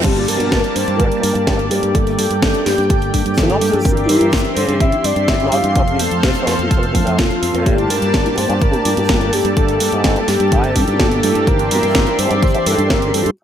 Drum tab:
CC |x---------------|----------------|----------------|----------------|
HH |xxoxxxoxxxoxxxox|xxoxxxoxxxoxxxox|xxoxxxoxxxoxxxox|xxoxxxoxxxoxxxox|
SD |----o-------o---|----o-o-----o---|----o-------o---|----o-o-----o---|
BD |o---o---o---o---|o---o---o-o-o---|o---o---o---o---|o---o---o-o-o---|

CC |----------------|----------------|----------------|
HH |xxoxxxoxxxoxxxox|xxoxxxoxxxoxxxox|xxoxxxoxxxoxxxox|
SD |----o-------o---|----o-o-----o---|----o-------o---|
BD |o---o---o---o---|o---o---o-o-o---|o---o---o---o---|